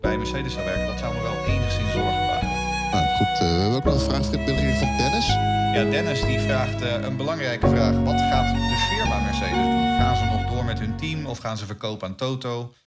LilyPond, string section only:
\new Staff \with { instrumentName = "String section" } { \time 4/4 \key b \mixolydian \tempo 4 = 63 << { <b fis'>1 | <gis e'>1 | <ais fis'>1 | } \\ { dis1 | cis1~ | cis1 | } >> }